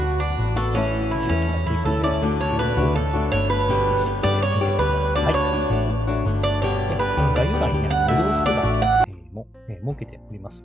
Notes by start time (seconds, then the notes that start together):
Already playing: D2 F#4
0.01 muted nylon-string guitar stroke
0.20 D4
0.38 A1 G3 B3 F#4
0.56 B3 F#4 A4
0.74 E3 A3 C#4 E4
1.11 E4
1.29 E2 C#4
1.48 muted nylon-string guitar stroke
1.66 E2 E4
1.85 D2 E3 A3 C#4 E4 A4
2.03 A3 C#4 E4 D5
2.21 D3 A3 D4 F#4
2.41 C#5
2.58 D3 A3 D4 F#4 B4
2.77 D2 A3 D4 F#4
2.95 A4, muted nylon-string guitar stroke
3.13 A3 D4 F#4
3.32 G1 D3 A3 D4 F#4 C#5
3.50 B4
3.68 B2 D3 G3 B3 G4
4.05 D3 G3 B3 G4
4.23 G2 D3 G3 B3 G4 D5
4.42 C#5, muted nylon-string guitar stroke
4.61 D3 G3 B3 G4
4.79 D2 D3 G3 B3 G4 B4
5.15 D3 A3 D4 F#4 D5
5.34 C#5
5.52 D3 A3 D4 F#4
5.70 A1 A3 D4 F#4
5.89 muted nylon-string guitar stroke
6.07 A3 D4 F#4
6.25 G1 D3 A3 D4 F#4
6.43 D5
6.62 B2 D3 G3 B3 G4 C#5
6.99 D3 G3 B3 G4 B4
7.17 D2 D3 G3 B3 G4
7.36 D5, muted nylon-string guitar stroke
7.54 D3 G3 B3 G4
7.72 D2 D3 G3 B3 G4
7.91 F#5
8.08 D3 A3 D4 F#4 E5
8.45 D3 A3 D4 F#4 D5
8.63 A1 A3 D4 F#4
8.82 F#5, muted nylon-string guitar stroke
9.00 D4 F#4